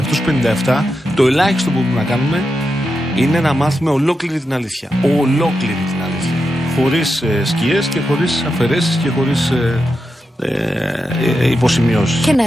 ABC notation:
X:1
M:4/4
L:1/16
Q:"Swing" 1/4=78
K:F#dor
V:1 name="Distorted electric guitar" clef=bass
[B,,F,B,]3 [C,G,] z [C,,G,,]2 [B,,F,B,]3 [C,G,C]4 [E,,B,,E,]2 | [F,,C,] [F,,C,]2 z6 [B,,F,] [F,,C,]2 [F,,C,F,]4 | [E,,B,,E,]3 [F,C] z [F,,C,] [A,,E,] [C,G,C]3 [E,,B,,E,]2 [F,,C,] [A,,E,] [B,,F,B,]2 | [E,,B,,] [E,,B,,]2 z6 [A,,E,] [E,,B,,]2 [E,,B,,E,]4 |]